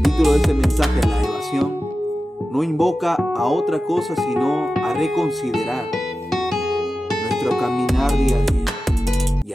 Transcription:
<<
  \new Staff \with { instrumentName = "Steel-string acoustic guitar" } { \time 4/4 \key fis \minor \tempo 4 = 153 fis'8 gis'4. a'8 gis'8 fis'4 | fis'8 gis'4. a'4 b'8 r8 | fis'8 gis'4. a'8 gis'8 fis'4 | fis'8 gis'4. a'4 b'8 r8 |
fis'8 gis'4. a'8 gis'8 fis'4 | fis'8 gis'4. a'4 b'8 r8 | }
  \new Staff \with { instrumentName = "808-style bass" } { \clef bass \time 4/4 \key fis \minor b,,4 b,,8 b,,4 b,,8 r4 | r1 | r1 | r1 |
r1 | fis,,4. fis,,8 r8 fis,,4. | }
  \new DrumStaff \with { instrumentName = "Drums" } \drummode { \time 4/4 <hh bd>8 hho8 \tuplet 3/2 { <hh bd>16 r16 r16 <hh bd>16 hh16 hh16 } <hc hh>8 <hh bd>8 r4 | r4 r4 r4 r4 | r4 r4 r4 r4 | r4 r4 r4 r4 |
r4 r4 r4 r4 | <hh bd>8 hh8 hh8 <hh bd>8 <hc hh>8 <hh bd>16 hh16 \tuplet 3/2 { hh16 hh16 hh16 hh16 r16 r16 } | }
>>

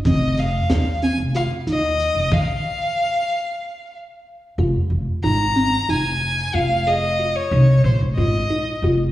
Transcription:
<<
  \new Staff \with { instrumentName = "Violin" } { \time 7/8 \key f \minor \tempo 4 = 92 ees''8 f''4 aes''8 f''8 ees''4 | f''2~ f''8 r4 | r4 bes''4 aes''4 f''8 | ees''8. des''8. c''8 ees''4 r8 | }
  \new Staff \with { instrumentName = "Synth arpeggio sound" } { \time 7/8 \key f \minor c'4 ees'8 c'8 f'8 ees'4 | r2. r8 | f'4 ees'8 c'8 ees'4 f'8 | aes'8 f'8 ees'4 f'8 ees'8 f'8 | }
  \new Staff \with { instrumentName = "Upright bass" } { \clef bass \time 7/8 \key f \minor f,,4 ees,8. f,,8 r16 ees,8. f,,16 | r2. r8 | f,,16 r16 f,,16 r16 aes,,4 f,,4 f,,8~ | f,,4 c,8 bes,,16 f,,16 aes,,8 r8 f,,8 | }
  \new DrumStaff \with { instrumentName = "Drums" } \drummode { \time 7/8 <hh bd>8 <hh sn>8 <hh sn>8 hh8 hh8 hh8 hh8 | <cymc bd>4 r4 r4. | r4 r4 r4. | r4 r4 r4. | }
>>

